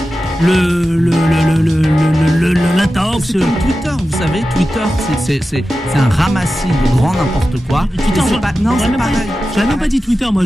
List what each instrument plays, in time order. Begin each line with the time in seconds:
0.11 overdriven electric guitar F#3 C#4 D#4 A4, snare
0.26 open hi-hat
0.40 overdriven electric guitar F#3 C#4 D#4 B4, snare
0.55 picked electric bass E2, kick, closed hi-hat
0.70 closed hi-hat
0.84 kick, closed hi-hat
0.98 picked electric bass B2
1.12 overdriven electric guitar F#3 B3 D4 G#4, muted picked electric bass stroke, snare, closed hi-hat
1.27 picked electric bass E2, overdriven electric guitar F#3 B3 D4 G#4
1.41 closed hi-hat
1.56 picked electric bass G#2, kick
1.69 picked electric bass E2, closed hi-hat
1.84 overdriven electric guitar F#3 B3 D4 G#4, kick, closed hi-hat
1.98 snare, closed hi-hat
2.13 picked electric bass E2, overdriven electric guitar F#3 B3 D4 B4, snare
2.27 picked electric bass D2, snare, closed hi-hat
2.56 picked electric bass E2, overdriven electric guitar F#3 B3 D4 G#4, kick, snare, open hi-hat
2.84 picked electric bass B1, clean electric guitar B3, kick, closed hi-hat
2.98 muted clean electric guitar stroke, closed hi-hat
3.13 picked electric bass B1, clean electric guitar A3, kick, closed hi-hat
3.41 overdriven electric guitar F#3 C#4 D#4 A4, muted clean electric guitar stroke, muted picked electric bass stroke, snare, closed hi-hat
3.55 picked electric bass D#2, clean electric guitar F#3, overdriven electric guitar F#3 C#4 D#4 A4
3.70 clean electric guitar A3, snare, closed hi-hat
3.85 picked electric bass D2, kick, snare
3.99 picked electric bass D#2, muted clean electric guitar stroke, kick, closed hi-hat
4.13 clean electric guitar F#3, overdriven electric guitar F#3 C#4 D#4 A4, closed hi-hat
4.27 clean electric guitar F#3, kick, closed hi-hat
4.42 picked electric bass B1, overdriven electric guitar F#3 C#4 D#4 A4
4.56 muted clean electric guitar stroke, snare, closed hi-hat
4.70 overdriven electric guitar F#3 C#4 D#4 A4, snare
4.85 clean electric guitar A3, open hi-hat
4.99 overdriven electric guitar F#3 C#4 D#4 B4, clean electric guitar A3, snare
5.13 picked electric bass B1, clean electric guitar B3, kick, closed hi-hat
5.29 closed hi-hat
5.41 muted clean electric guitar stroke, kick, closed hi-hat
5.56 picked electric bass F#2, clean electric guitar F#3
5.70 overdriven electric guitar F#3 C#4 D#4 A4, muted picked electric bass stroke, snare, closed hi-hat
5.84 picked electric bass B1, overdriven electric guitar F#3 C#4 D#4 A4
5.98 clean electric guitar A3, closed hi-hat
6.14 picked electric bass D#2, kick
6.27 picked electric bass B1, clean electric guitar B3, closed hi-hat
6.41 overdriven electric guitar F#3 C#4 D#4 A4, muted clean electric guitar stroke, kick, closed hi-hat
6.57 snare, closed hi-hat
6.70 picked electric bass B1, overdriven electric guitar F#3 C#4 D#4 B4, clean electric guitar B3, snare
6.84 picked electric bass A1, snare, closed hi-hat
6.98 clean electric guitar A3
7.13 picked electric bass B1, overdriven electric guitar F#3 C#4 D#4 A4, muted clean electric guitar stroke, kick, snare, open hi-hat
7.26 clean electric guitar F#3
7.42 picked electric bass B1, clean electric guitar B3, kick, closed hi-hat
7.55 muted clean electric guitar stroke, closed hi-hat
7.70 picked electric bass B1, clean electric guitar A3, kick, closed hi-hat
7.98 overdriven electric guitar F#3 C#4 D#4 A4, muted clean electric guitar stroke, muted picked electric bass stroke, snare, closed hi-hat
8.12 picked electric bass D#2, clean electric guitar F#3, overdriven electric guitar F#3 C#4 D#4 A4
8.27 clean electric guitar A3, snare, closed hi-hat
8.42 picked electric bass D2, kick, snare
8.56 picked electric bass D#2, muted clean electric guitar stroke, kick, closed hi-hat
8.70 clean electric guitar F#3, overdriven electric guitar F#3 C#4 D#4 A4, closed hi-hat
8.84 clean electric guitar F#3, kick, closed hi-hat
8.99 picked electric bass B1, overdriven electric guitar F#3 C#4 D#4 A4
9.13 muted clean electric guitar stroke, snare, closed hi-hat
9.28 overdriven electric guitar F#3 C#4 D#4 A4, snare
9.41 clean electric guitar A3, open hi-hat
9.55 overdriven electric guitar F#3 C#4 D#4 B4, clean electric guitar A3, snare
9.70 picked electric bass E2, clean electric guitar B3, kick, closed hi-hat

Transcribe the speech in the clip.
le, le, le, le, l'intox. C'est comme Twitter, vous savez, Twitter, c'est un ramassis de grand n'importe quoi. Twitter, pas, non, c'est pareil. J'avais même pas dit Twitter, moi.